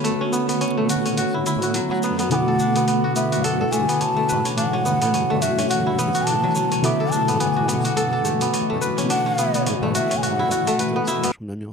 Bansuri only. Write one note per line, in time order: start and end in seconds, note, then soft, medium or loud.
2.32 3.12 F#5 loud
2.32 2.36 G#5 medium
3.16 3.45 E5 medium
3.43 3.73 F#5 medium
3.72 4.03 G#5 medium
4.01 4.46 A5 loud
4.57 5.43 F#5 medium
5.42 5.70 E5 medium
5.70 6.28 F#5 medium
6.26 6.71 A5 loud
6.84 7.13 E5 medium
7.12 7.42 A5 medium
7.41 7.71 G#5 medium
7.69 8.54 F#5 medium
9.10 9.63 F#5 loud
9.95 10.18 E5 medium
10.17 10.24 G#5 medium
10.23 10.80 F#5 loud